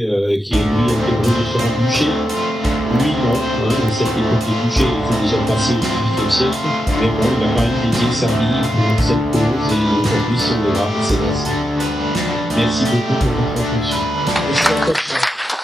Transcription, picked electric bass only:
0.53 D2
1.59 D2
1.95 D2
2.65 D2
3.71 D2
4.07 D2
4.76 D2
5.82 D2
6.17 D2
6.87 D2
7.93 D2
8.28 D2
8.98 D2
10.05 D2
10.40 D2
11.10 D2
12.15 D2
12.50 D2
13.21 D2
14.27 D2
14.62 D2

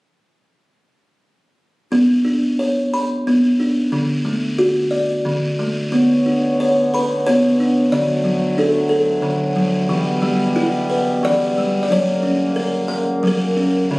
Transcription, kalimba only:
1.92 B3
2.25 D4
2.59 C#5
2.94 B5
3.27 B3
3.60 D4
3.92 D3
4.25 A3
4.58 F#4
4.91 D5
5.25 D3
5.59 A3
5.92 B3
6.26 D4
6.60 C#5
6.94 B4 B5
7.27 B3 C#5
7.60 D4
7.92 D3 D5
8.24 F#3
8.58 D4 A4
8.89 A4
9.22 D3
9.56 F#3
9.89 E3
10.22 G3
10.56 E4
10.90 B4
11.23 E3 D5
11.58 G3
11.83 D5
11.90 F#3 C#5
12.23 C#4
12.56 A#4
12.88 F#5
13.23 F#3
13.27 A#4
13.57 C#4
13.91 D3

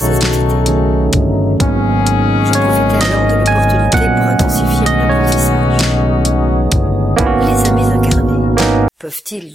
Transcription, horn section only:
Already playing: D#4 F#4 A4
1.60 C#4 D#4 G#4
4.40 C#4 D#4 F#4

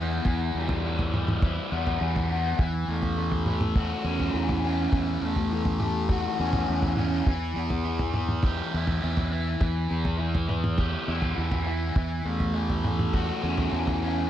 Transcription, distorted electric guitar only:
Already playing: E3 G3 E4
0.00 B3
0.26 E3
0.56 G3
0.85 E3
1.14 G3
1.43 E4
1.71 B3
2.00 E3
2.30 B3
2.59 E3
2.89 A3
3.18 E3
3.47 A3
3.77 F#4
4.05 C#4
4.34 E3
4.64 C#4
4.93 E3
5.22 A3
5.52 E3
5.81 A3
6.10 F#4
6.39 C#4
6.70 E3
6.98 C#4
7.27 E3
7.56 B3
7.86 E3
8.16 B3
8.45 G4
8.74 E4
9.03 E3
9.32 E4
9.61 E3
9.90 B3
10.18 E3
10.49 B3
10.78 G4
11.08 E4
11.38 E3
11.66 E4
11.96 E3
12.26 A3
12.55 E3
12.84 A3
13.14 F#4
13.43 C#4
13.72 E3
14.02 C#4

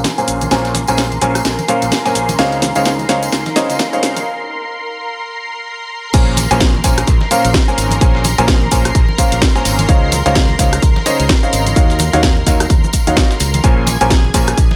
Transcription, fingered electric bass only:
0.28 A#1
0.51 A#1
0.88 A#1
1.22 A#1
1.45 A#1
1.82 A#1
2.15 A#1
2.39 C#2
2.76 C#2
3.09 C#2
3.32 C#2
3.70 C#2
4.03 C#2
6.14 A#1
6.51 A#1
6.84 A#1
7.07 A#1
7.45 A#1
7.78 G#1
8.01 A#1
8.38 A#1
8.71 A#1
8.95 A#1
9.32 A#1
9.65 G#1
9.89 C#2
10.26 C#2
10.59 C#2
10.82 C#2
11.20 C#2
11.53 G#1
11.76 D#2
12.13 D#2
12.47 D#2
12.70 D#2
13.07 D#2
13.40 C#2
13.64 A#1
14.01 A#1
14.34 A#1
14.57 A#1

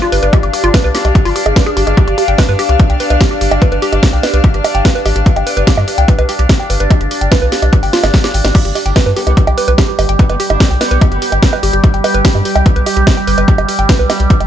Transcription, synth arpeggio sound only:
0.02 F4
0.12 B4
0.23 B4
0.33 G4
0.43 G4
0.54 G4
0.64 F4
0.74 B4
0.84 B4
0.95 G4
1.05 G4
1.15 G4
1.25 F4
1.36 G4
1.46 G#4
1.56 B4
1.66 G#4
1.77 G4
1.87 G#4
1.97 G4
2.08 G4
2.18 G4
2.28 G5
2.38 B4
2.49 B4
2.59 G4
2.69 G4
2.80 G4
2.90 G5
3.00 B4
3.10 B4
3.21 G4
3.31 G4
3.41 G4
3.51 G5
3.62 B4
3.72 B4
3.82 G4
3.93 G4
4.03 G4
4.13 G5
4.23 B4
4.34 B4
4.44 G4
4.54 G4
4.64 G4
4.75 G5
4.85 B4
4.95 B4
5.06 G4
5.16 G4
5.26 G4
5.36 G5
5.47 B4
5.57 B4
5.67 G4
5.77 G4
5.88 G4
5.98 G5
6.08 B4
6.19 B4
6.29 G4
6.39 G4
6.49 G4
6.60 G5
6.70 B4
6.80 B4
6.90 G4
7.01 G4
7.11 G4
7.21 G5
7.32 B4
7.42 B4
7.52 G4
7.62 G4
7.73 G4
7.83 G5
7.93 F4
8.04 G#4
8.14 G4
8.24 G4
8.34 G5
8.45 G4
8.55 G4
8.65 G4
8.75 G4
8.86 G5
8.96 B4
9.06 B4
9.16 G4
9.27 G4
9.37 G4
9.47 G5
9.58 B4
9.68 B4
9.78 G4
9.88 G4
9.99 G4
10.09 G5
10.19 B4
10.29 B4
10.40 G4
10.50 G4
10.60 G4
10.71 G5
10.81 B4
10.91 B4
11.01 G4
11.12 G4
11.22 G4
11.32 G5
11.43 B4
11.53 B4
11.63 G4
11.73 G4
11.84 G4
11.94 G5
12.04 B4
12.14 B4
12.25 G4
12.35 G4
12.45 G4
12.56 G5
12.66 B4
12.76 B4
12.86 G4
12.97 G4
13.07 G4
13.17 G5
13.27 B4
13.38 B4
13.48 G4
13.58 G4
13.69 G4
13.79 G5
13.89 B4
13.99 B4
14.10 G4
14.20 G4
14.30 G4
14.40 G5

